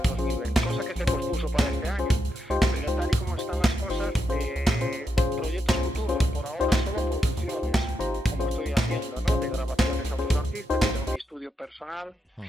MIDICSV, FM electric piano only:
0, 0, Header, 1, 2, 480
1, 0, Start_track
1, 0, Tempo, 512821
1, 44, Time_signature, 4, 2, 24, 8
1, 10444, End_track
2, 0, Start_track
2, 0, Title_t, "FM electric piano"
2, 0, Program_c, 0, 5
2, 0, Note_on_c, 0, 72, 55
2, 0, Note_on_c, 0, 77, 68
2, 164, Note_off_c, 0, 72, 0
2, 164, Note_off_c, 0, 77, 0
2, 169, Note_on_c, 0, 61, 84
2, 171, Note_on_c, 0, 65, 76
2, 174, Note_on_c, 0, 68, 81
2, 176, Note_on_c, 0, 72, 86
2, 395, Note_off_c, 0, 61, 0
2, 396, Note_off_c, 0, 65, 0
2, 398, Note_off_c, 0, 68, 0
2, 399, Note_off_c, 0, 72, 0
2, 652, Note_on_c, 0, 61, 75
2, 654, Note_on_c, 0, 65, 72
2, 656, Note_on_c, 0, 68, 69
2, 658, Note_on_c, 0, 72, 89
2, 814, Note_off_c, 0, 61, 0
2, 815, Note_off_c, 0, 65, 0
2, 816, Note_off_c, 0, 68, 0
2, 817, Note_off_c, 0, 72, 0
2, 998, Note_on_c, 0, 61, 96
2, 1003, Note_on_c, 0, 65, 83
2, 1004, Note_on_c, 0, 68, 83
2, 1008, Note_on_c, 0, 72, 107
2, 1227, Note_off_c, 0, 61, 0
2, 1229, Note_off_c, 0, 65, 0
2, 1230, Note_off_c, 0, 68, 0
2, 1232, Note_off_c, 0, 72, 0
2, 1484, Note_on_c, 0, 61, 93
2, 1485, Note_on_c, 0, 65, 81
2, 1490, Note_on_c, 0, 68, 76
2, 1491, Note_on_c, 0, 72, 89
2, 1660, Note_off_c, 0, 61, 0
2, 1661, Note_off_c, 0, 65, 0
2, 1664, Note_off_c, 0, 68, 0
2, 1664, Note_off_c, 0, 72, 0
2, 1858, Note_on_c, 0, 61, 84
2, 1862, Note_on_c, 0, 65, 75
2, 1865, Note_on_c, 0, 68, 83
2, 1867, Note_on_c, 0, 72, 94
2, 1964, Note_off_c, 0, 61, 0
2, 1966, Note_off_c, 0, 65, 0
2, 1967, Note_off_c, 0, 68, 0
2, 1968, Note_off_c, 0, 72, 0
2, 2339, Note_on_c, 0, 63, 97
2, 2341, Note_on_c, 0, 65, 91
2, 2342, Note_on_c, 0, 67, 92
2, 2344, Note_on_c, 0, 72, 110
2, 2498, Note_off_c, 0, 63, 0
2, 2499, Note_off_c, 0, 65, 0
2, 2499, Note_off_c, 0, 67, 0
2, 2500, Note_off_c, 0, 72, 0
2, 2687, Note_on_c, 0, 63, 84
2, 2689, Note_on_c, 0, 65, 78
2, 2692, Note_on_c, 0, 67, 81
2, 2695, Note_on_c, 0, 72, 99
2, 2911, Note_off_c, 0, 63, 0
2, 2912, Note_off_c, 0, 65, 0
2, 2913, Note_off_c, 0, 67, 0
2, 2915, Note_off_c, 0, 72, 0
2, 3159, Note_on_c, 0, 63, 81
2, 3163, Note_on_c, 0, 65, 75
2, 3165, Note_on_c, 0, 67, 67
2, 3169, Note_on_c, 0, 72, 87
2, 3387, Note_off_c, 0, 63, 0
2, 3389, Note_off_c, 0, 65, 0
2, 3390, Note_off_c, 0, 67, 0
2, 3392, Note_off_c, 0, 72, 0
2, 3646, Note_on_c, 0, 63, 82
2, 3646, Note_on_c, 0, 65, 81
2, 3650, Note_on_c, 0, 67, 80
2, 3653, Note_on_c, 0, 72, 97
2, 3821, Note_off_c, 0, 63, 0
2, 3822, Note_off_c, 0, 65, 0
2, 3823, Note_off_c, 0, 67, 0
2, 3825, Note_off_c, 0, 72, 0
2, 4015, Note_on_c, 0, 61, 80
2, 4019, Note_on_c, 0, 65, 72
2, 4022, Note_on_c, 0, 68, 74
2, 4022, Note_on_c, 0, 72, 96
2, 4239, Note_off_c, 0, 61, 0
2, 4240, Note_off_c, 0, 65, 0
2, 4242, Note_off_c, 0, 68, 0
2, 4242, Note_off_c, 0, 72, 0
2, 4497, Note_on_c, 0, 61, 76
2, 4500, Note_on_c, 0, 65, 73
2, 4504, Note_on_c, 0, 68, 65
2, 4505, Note_on_c, 0, 72, 91
2, 4657, Note_off_c, 0, 61, 0
2, 4658, Note_off_c, 0, 65, 0
2, 4661, Note_off_c, 0, 68, 0
2, 4661, Note_off_c, 0, 72, 0
2, 4839, Note_on_c, 0, 61, 88
2, 4841, Note_on_c, 0, 65, 90
2, 4841, Note_on_c, 0, 68, 93
2, 4846, Note_on_c, 0, 72, 106
2, 5067, Note_off_c, 0, 61, 0
2, 5068, Note_off_c, 0, 65, 0
2, 5068, Note_off_c, 0, 68, 0
2, 5071, Note_off_c, 0, 72, 0
2, 5325, Note_on_c, 0, 61, 87
2, 5325, Note_on_c, 0, 65, 78
2, 5328, Note_on_c, 0, 68, 83
2, 5331, Note_on_c, 0, 72, 101
2, 5501, Note_off_c, 0, 61, 0
2, 5501, Note_off_c, 0, 65, 0
2, 5503, Note_off_c, 0, 68, 0
2, 5504, Note_off_c, 0, 72, 0
2, 5694, Note_on_c, 0, 61, 94
2, 5697, Note_on_c, 0, 65, 82
2, 5700, Note_on_c, 0, 68, 80
2, 5702, Note_on_c, 0, 72, 100
2, 5802, Note_off_c, 0, 61, 0
2, 5803, Note_off_c, 0, 65, 0
2, 5805, Note_off_c, 0, 68, 0
2, 5806, Note_off_c, 0, 72, 0
2, 6172, Note_on_c, 0, 63, 98
2, 6174, Note_on_c, 0, 65, 86
2, 6177, Note_on_c, 0, 67, 94
2, 6182, Note_on_c, 0, 72, 111
2, 6334, Note_off_c, 0, 63, 0
2, 6335, Note_off_c, 0, 65, 0
2, 6337, Note_off_c, 0, 67, 0
2, 6339, Note_off_c, 0, 72, 0
2, 6519, Note_on_c, 0, 63, 85
2, 6520, Note_on_c, 0, 65, 82
2, 6524, Note_on_c, 0, 67, 82
2, 6526, Note_on_c, 0, 72, 94
2, 6747, Note_off_c, 0, 63, 0
2, 6748, Note_off_c, 0, 65, 0
2, 6750, Note_off_c, 0, 67, 0
2, 6751, Note_off_c, 0, 72, 0
2, 6997, Note_on_c, 0, 63, 80
2, 7001, Note_on_c, 0, 65, 77
2, 7003, Note_on_c, 0, 67, 79
2, 7007, Note_on_c, 0, 72, 82
2, 7226, Note_off_c, 0, 63, 0
2, 7228, Note_off_c, 0, 65, 0
2, 7229, Note_off_c, 0, 67, 0
2, 7231, Note_off_c, 0, 72, 0
2, 7239, Note_on_c, 0, 79, 73
2, 7465, Note_off_c, 0, 79, 0
2, 7479, Note_on_c, 0, 63, 84
2, 7481, Note_on_c, 0, 65, 82
2, 7482, Note_on_c, 0, 67, 82
2, 7482, Note_on_c, 0, 82, 73
2, 7485, Note_on_c, 0, 72, 100
2, 7658, Note_off_c, 0, 63, 0
2, 7659, Note_off_c, 0, 65, 0
2, 7659, Note_off_c, 0, 67, 0
2, 7661, Note_off_c, 0, 72, 0
2, 7706, Note_off_c, 0, 82, 0
2, 7853, Note_on_c, 0, 61, 81
2, 7856, Note_on_c, 0, 65, 78
2, 7858, Note_on_c, 0, 68, 73
2, 7860, Note_on_c, 0, 72, 93
2, 8077, Note_off_c, 0, 61, 0
2, 8079, Note_off_c, 0, 65, 0
2, 8080, Note_off_c, 0, 68, 0
2, 8081, Note_off_c, 0, 72, 0
2, 8329, Note_on_c, 0, 61, 80
2, 8334, Note_on_c, 0, 65, 72
2, 8337, Note_on_c, 0, 68, 73
2, 8340, Note_on_c, 0, 72, 83
2, 8493, Note_off_c, 0, 61, 0
2, 8495, Note_off_c, 0, 65, 0
2, 8497, Note_off_c, 0, 68, 0
2, 8498, Note_off_c, 0, 72, 0
2, 8680, Note_on_c, 0, 65, 88
2, 8681, Note_on_c, 0, 61, 93
2, 8685, Note_on_c, 0, 68, 86
2, 8687, Note_on_c, 0, 72, 99
2, 8908, Note_off_c, 0, 61, 0
2, 8908, Note_off_c, 0, 65, 0
2, 8910, Note_off_c, 0, 68, 0
2, 8911, Note_off_c, 0, 72, 0
2, 9159, Note_on_c, 0, 61, 88
2, 9164, Note_on_c, 0, 65, 76
2, 9165, Note_on_c, 0, 68, 84
2, 9168, Note_on_c, 0, 72, 97
2, 9338, Note_off_c, 0, 61, 0
2, 9340, Note_off_c, 0, 65, 0
2, 9341, Note_off_c, 0, 68, 0
2, 9342, Note_off_c, 0, 72, 0
2, 9533, Note_on_c, 0, 61, 86
2, 9534, Note_on_c, 0, 65, 78
2, 9537, Note_on_c, 0, 68, 80
2, 9539, Note_on_c, 0, 72, 97
2, 9641, Note_off_c, 0, 61, 0
2, 9642, Note_off_c, 0, 65, 0
2, 9643, Note_off_c, 0, 68, 0
2, 9644, Note_off_c, 0, 72, 0
2, 10011, Note_on_c, 0, 63, 102
2, 10014, Note_on_c, 0, 65, 89
2, 10014, Note_on_c, 0, 67, 92
2, 10017, Note_on_c, 0, 72, 115
2, 10174, Note_off_c, 0, 63, 0
2, 10175, Note_off_c, 0, 67, 0
2, 10176, Note_off_c, 0, 65, 0
2, 10177, Note_off_c, 0, 72, 0
2, 10362, Note_on_c, 0, 63, 86
2, 10362, Note_on_c, 0, 65, 82
2, 10365, Note_on_c, 0, 67, 78
2, 10368, Note_on_c, 0, 72, 96
2, 10444, Note_off_c, 0, 63, 0
2, 10444, Note_off_c, 0, 65, 0
2, 10444, Note_off_c, 0, 67, 0
2, 10444, Note_off_c, 0, 72, 0
2, 10444, End_track
0, 0, End_of_file